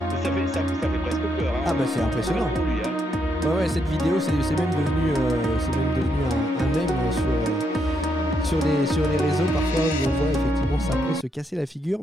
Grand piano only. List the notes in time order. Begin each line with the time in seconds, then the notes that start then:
Already playing: F4
0.25 C#4
0.54 C#4
0.82 D#4
1.11 D#4
1.69 C#4
1.98 D#4
2.27 F#4
2.56 D#4
2.85 D#4
3.13 D#4
3.42 D#4
4.00 C#4
4.28 D#4
4.57 F#4
4.86 D#4
5.15 D#4
5.44 D#4
5.73 D#4
6.31 C#4
6.60 D#4
6.89 F#4
7.17 D#4
7.46 D#4
7.75 D#4
8.03 D#4
8.61 C#4
8.90 D#4
9.19 F#4
9.48 D#4
9.77 D#4
10.06 C#4
10.35 C#4
10.92 C4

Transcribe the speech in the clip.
Mais ça fait, ça, ça fait presque peur. Hein. Ah On bah, a- c'est impressionnant. pour lui. Hein. Ouais, ouais, cette vidéo, c'est c'est même devenu, euh, c'est même devenu un, un mème sur, euh, sur, les, sur les réseaux parfois où on voit effectivement Simplet se casser la figure,